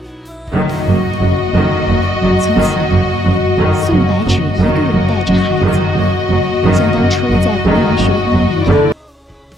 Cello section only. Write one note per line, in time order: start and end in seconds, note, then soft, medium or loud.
0.53 0.61 F#2 soft
0.88 0.96 F#2 soft
1.21 1.29 F#2 soft
1.55 1.63 F#2 soft
1.89 1.97 F#2 soft
2.22 2.30 F#2 soft
2.56 2.64 F#2 soft
2.90 2.98 F#2 soft
3.24 3.32 F#2 soft
3.59 3.67 F#2 soft
3.92 4.00 F#2 soft
4.26 4.34 F#2 soft
4.60 4.68 F#2 soft
4.94 5.02 F#2 soft
5.27 5.35 F#2 soft
5.61 5.69 F#2 soft
5.95 6.03 F#2 soft
6.30 6.38 F#2 soft
6.64 6.72 F#2 soft
6.97 7.05 F#2 soft
7.32 7.40 F#2 soft
7.65 7.73 F#2 soft
7.99 8.07 F#2 soft
8.33 8.41 F#2 soft
8.67 8.75 F#2 soft